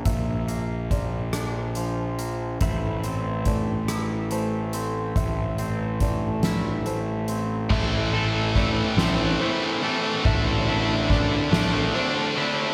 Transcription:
0.00 0.90 F3 medium
0.00 0.47 A#3 soft
0.00 0.91 D4 medium
0.05 2.57 A#1 medium
0.05 2.18 A#2 soft
0.05 0.91 E5 medium
0.05 kick medium
0.05 closed hi-hat medium
0.48 2.17 A#3 soft
0.48 closed hi-hat soft
0.91 1.75 F3 medium
0.91 1.76 D5 medium
0.91 kick medium
0.91 closed hi-hat soft
1.33 2.61 D4 medium
1.33 cross-stick medium
1.33 closed hi-hat medium
1.75 2.61 F3 medium
1.75 2.61 C5 medium
1.75 closed hi-hat soft
2.19 2.61 A#3 soft
2.19 closed hi-hat soft
2.61 5.12 A1 medium
2.61 5.15 A2 soft
2.61 7.67 A4 medium
2.61 7.67 C5 soft
2.61 7.67 E5 soft
2.61 3.46 E5 medium
2.61 7.67 B5 medium
2.61 kick medium
2.61 closed hi-hat medium
3.04 4.74 C4 medium
3.04 closed hi-hat soft
3.45 4.30 A3 medium
3.45 4.31 D5 medium
3.45 kick medium
3.45 closed hi-hat soft
3.88 6.01 E4 medium
3.88 cross-stick medium
3.88 closed hi-hat medium
4.31 6.00 A3 medium
4.31 5.16 C5 medium
4.31 closed hi-hat soft
4.73 5.58 C4 medium
4.73 closed hi-hat medium
5.16 7.67 A1 medium
5.16 7.28 A2 medium
5.16 6.01 E5 medium
5.16 kick medium
5.16 closed hi-hat medium
5.58 7.28 C4 medium
5.58 closed hi-hat soft
6.00 6.85 A3 medium
6.00 6.86 D5 medium
6.00 kick medium
6.00 closed hi-hat soft
6.43 7.71 E4 medium
6.43 snare medium
6.43 closed hi-hat medium
6.86 7.71 A3 medium
6.86 7.71 C5 medium
6.86 closed hi-hat soft
7.28 7.71 C4 soft
7.28 closed hi-hat soft
7.70 8.81 A1 medium
7.70 8.13 A2 medium
7.70 10.25 A2 medium
7.70 8.13 E3 medium
7.70 8.13 A3 medium
7.70 10.23 A4 medium
7.70 10.23 C5 medium
7.70 10.23 E5 medium
7.70 8.56 E5 medium
7.70 10.23 C6 medium
7.70 kick loud
7.70 crash loud
8.13 8.55 A2 medium
8.13 8.56 E3 medium
8.13 8.56 A3 medium
8.13 9.83 A4 medium
8.13 ride soft
8.55 8.97 A2 medium
8.55 8.97 E3 medium
8.55 8.98 A3 medium
8.55 9.40 E4 medium
8.55 9.41 D5 medium
8.55 kick medium
8.55 ride medium
8.97 9.34 A1 loud
8.97 9.40 A2 medium
8.97 9.40 E3 medium
8.97 9.41 A3 medium
8.97 10.25 C4 medium
8.97 snare loud
8.97 ride medium
9.40 9.82 A2 medium
9.40 9.82 E3 medium
9.40 9.83 A3 medium
9.40 10.26 E4 medium
9.40 10.25 C5 medium
9.40 ride medium
9.82 10.25 A2 medium
9.82 10.23 E3 medium
9.82 10.26 A3 medium
9.82 10.67 A4 medium
9.82 ride medium
10.25 11.35 A1 medium
10.25 12.37 A2 medium
10.25 10.67 D3 medium
10.25 10.68 A3 medium
10.25 10.68 D4 loud
10.25 12.74 F#4 medium
10.25 12.74 D5 medium
10.25 11.10 E5 medium
10.25 12.74 E5 medium
10.25 12.74 A5 medium
10.25 kick loud
10.25 ride medium
10.68 11.08 D3 medium
10.68 11.10 A3 medium
10.68 11.10 D4 medium
10.68 12.36 E4 medium
10.68 ride medium
11.09 11.50 D3 medium
11.09 11.51 A3 medium
11.09 11.93 D4 medium
11.09 11.51 D4 medium
11.09 11.95 D5 medium
11.09 kick medium
11.09 ride medium
11.51 11.89 A1 medium
11.51 11.93 D3 medium
11.51 11.94 A3 medium
11.51 12.74 A3 medium
11.51 11.94 D4 medium
11.51 snare loud
11.51 ride loud
11.94 12.35 D3 medium
11.94 12.36 A3 medium
11.94 12.74 D4 medium
11.94 12.36 D4 medium
11.94 12.74 C5 medium
11.94 ride medium
12.36 12.74 D3 medium
12.36 12.74 A3 medium
12.36 12.74 D4 medium
12.36 12.74 E4 medium
12.36 ride medium

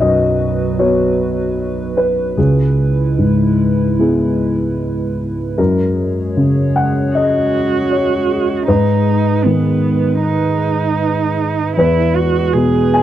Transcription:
0.00 2.33 B1 soft
0.00 1.26 F#2 soft
0.00 2.37 F#3 medium
0.00 2.33 F#4 medium
0.00 5.58 B4 medium
0.00 0.74 D#5 soft
0.79 2.33 B3 soft
0.79 2.34 F#4 soft
0.79 1.96 B4 soft
0.79 1.93 C#5 soft
1.97 2.34 B4 soft
2.37 5.54 C#2 soft
2.37 5.57 G#3 medium
2.37 5.58 E4 soft
2.37 3.98 G#4 soft
3.18 4.47 G#2 soft
3.99 5.55 B3 soft
3.99 5.55 E4 soft
3.99 5.55 G#4 soft
5.58 8.64 F#2 soft
5.58 11.73 G#3 soft
5.58 11.73 G#4 medium
5.58 6.71 A#4 soft
5.58 8.65 C#5 medium
6.37 8.69 C#3 soft
6.76 7.12 F#5 soft
7.14 8.64 F#4 soft
7.14 7.88 D#5 soft
7.91 8.64 C#5 soft
8.68 11.73 G#2 soft
8.68 9.47 D#4 soft
8.68 11.35 B4 soft
8.68 11.76 B4 medium
9.45 11.78 D#3 soft
9.45 10.22 B3 soft
10.22 11.74 D#4 soft
11.76 13.02 E2 soft
11.76 13.02 G#3 medium
11.76 12.17 E4 soft
11.76 13.02 G#4 medium
11.76 13.02 B4 medium
11.76 12.90 B4 medium
12.15 12.55 F#4 soft
12.53 13.02 B2 soft
12.53 13.02 G#4 medium
12.94 13.02 G#5 medium

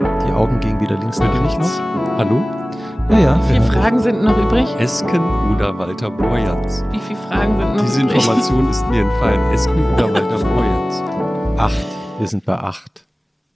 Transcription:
0.01 0.76 F#1 loud
0.01 0.92 C#3 loud
0.01 0.93 F#3 medium
0.01 9.22 A3 medium
0.01 0.93 B3 medium
0.01 0.94 E4 medium
0.01 3.08 F#5 medium
0.01 3.07 G#5 medium
0.01 3.07 E6 medium
0.05 0.94 A4 loud
1.16 1.54 G#1 medium
1.16 1.81 C#3 medium
1.16 1.82 F#3 medium
1.16 1.82 B3 medium
1.16 1.83 E4 medium
1.21 1.47 F#4 loud
1.21 1.83 A4 medium
1.46 1.58 E4 loud
1.60 1.99 F#4 loud
1.94 2.85 C#3 medium
1.94 2.85 F#3 medium
1.94 2.86 B3 medium
1.94 2.86 E4 medium
1.94 2.74 E4 medium
1.98 2.05 F4 medium
2.05 2.90 F#4 medium
2.98 3.10 A1 medium
3.09 3.84 B1 medium
3.09 3.55 C#3 medium
3.09 3.56 F#3 medium
3.09 3.56 B3 medium
3.09 3.57 E4 medium
3.09 6.15 D5 medium
3.09 6.16 B5 medium
3.09 6.16 C#6 medium
3.14 3.57 A4 loud
3.71 4.15 C#3 medium
3.71 4.15 F#3 medium
3.71 4.16 B3 medium
3.71 4.16 E4 medium
3.76 4.17 A4 medium
4.26 4.61 A1 medium
4.26 4.90 C#3 medium
4.26 4.90 F#3 medium
4.26 4.91 B3 medium
4.26 4.91 E4 medium
4.26 4.55 F#4 loud
4.30 4.92 A4 medium
4.54 4.69 E4 medium
4.67 5.08 D4 medium
5.01 5.92 C#3 medium
5.01 5.93 F#3 medium
5.01 5.93 B3 medium
5.01 5.94 E4 medium
5.05 5.82 F#4 loud
5.05 5.94 A4 medium
5.28 5.63 A1 medium
6.19 6.92 F#1 loud
6.19 7.09 C#3 medium
6.19 7.09 F#3 medium
6.19 7.10 B3 medium
6.19 7.10 E4 medium
6.19 9.23 F#5 medium
6.19 9.23 G#5 medium
6.19 9.23 E6 medium
6.23 7.11 A4 loud
7.33 7.69 G#1 medium
7.33 7.97 C#3 medium
7.33 7.98 F#3 medium
7.33 7.98 B3 medium
7.33 7.99 E4 medium
7.33 7.59 F#4 medium
7.38 7.99 A4 medium
7.62 7.76 E4 medium
7.75 8.15 G#4 loud
8.09 9.00 C#3 medium
8.09 9.01 F#3 medium
8.09 9.01 B3 medium
8.09 9.02 E4 medium
8.14 8.92 F#4 medium
8.14 9.02 A4 medium
8.50 8.85 G#1 loud
8.88 9.23 A1 medium
8.88 9.69 B4 loud
9.24 9.99 B1 loud
9.24 9.70 C#3 medium
9.24 9.71 F#3 medium
9.24 9.71 B3 medium
9.24 9.72 E4 medium
9.24 12.30 B4 medium
9.24 12.30 D5 medium
9.24 12.30 A5 medium
9.24 12.30 C#6 medium
9.29 9.73 A4 loud
9.67 10.43 A4 loud
9.89 10.31 C#3 medium
9.89 10.32 F#3 medium
9.89 10.32 B3 medium
9.89 10.33 E4 medium
9.93 10.34 A4 medium
10.40 10.77 A1 medium
10.40 11.04 C#3 medium
10.40 11.05 F#3 medium
10.40 11.05 B3 medium
10.40 11.06 E4 medium
10.44 11.09 F#4 loud
10.44 10.51 G#4 medium
10.51 11.10 A4 medium
11.08 11.23 E4 medium
11.15 12.07 D3 medium
11.15 12.08 F#3 medium
11.15 12.08 B3 medium
11.15 12.09 E4 medium
11.20 11.97 D4 medium
11.20 12.09 A4 medium
11.44 11.79 A1 medium

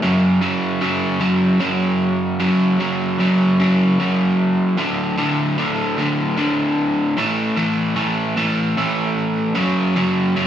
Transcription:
0.02 0.41 F#2 medium
0.02 0.40 C#3 medium
0.02 0.42 F#3 medium
0.41 0.80 F#2 medium
0.41 0.80 C#3 medium
0.41 0.81 F#3 loud
0.81 1.19 F#2 medium
0.81 1.20 C#3 medium
0.81 1.20 F#3 medium
1.20 1.59 F#2 medium
1.20 1.59 C#3 medium
1.20 1.60 F#3 loud
1.60 2.38 F#2 medium
1.60 2.39 C#3 medium
1.60 2.40 F#3 loud
2.40 2.78 F#2 loud
2.40 2.79 C#3 medium
2.40 2.80 F#3 loud
2.79 3.17 F#2 medium
2.79 3.18 C#3 medium
2.79 3.19 F#3 medium
3.19 3.58 F#2 medium
3.19 3.59 C#3 medium
3.19 3.59 F#3 medium
3.60 3.98 F#2 medium
3.60 3.99 C#3 medium
3.60 3.99 F#3 medium
3.99 4.77 F#2 medium
3.99 4.77 C#3 medium
3.99 4.77 F#3 medium
4.78 5.17 D2 medium
4.78 5.17 A2 medium
4.78 5.17 D3 loud
5.18 5.56 D2 medium
5.18 5.57 A2 medium
5.18 5.57 D3 medium
5.58 5.96 D2 medium
5.58 5.97 A2 medium
5.58 5.98 D3 medium
5.97 6.35 D2 medium
5.97 6.36 A2 medium
5.97 6.36 D3 medium
6.36 7.14 D2 medium
6.36 7.14 A2 medium
6.36 7.15 D3 loud
7.17 7.55 A2 medium
7.17 7.56 E3 medium
7.17 7.56 A3 loud
7.56 7.94 A2 medium
7.56 7.95 E3 loud
7.56 7.95 A3 medium
7.95 8.35 A2 medium
7.95 8.36 E3 medium
7.95 8.36 A3 medium
8.36 8.75 A2 medium
8.36 8.76 E3 loud
8.36 8.76 A3 loud
8.77 9.53 A2 medium
8.77 9.53 E3 medium
8.77 9.53 A3 loud
9.55 9.95 F#2 medium
9.55 9.95 C#3 loud
9.55 9.96 F#3 loud
9.95 10.35 F#2 medium
9.95 10.35 C#3 loud
9.95 10.36 F#3 loud
10.36 10.46 F#2 medium
10.36 10.46 C#3 medium
10.36 10.46 F#3 medium

